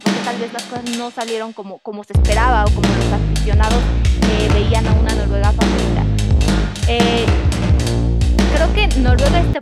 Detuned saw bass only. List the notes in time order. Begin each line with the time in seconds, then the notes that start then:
2.15 A#1
3.19 G#1
3.88 A#1
4.92 A#1
5.96 G#1
7.00 A#1
7.69 A#1
8.74 G#1
9.43 A#1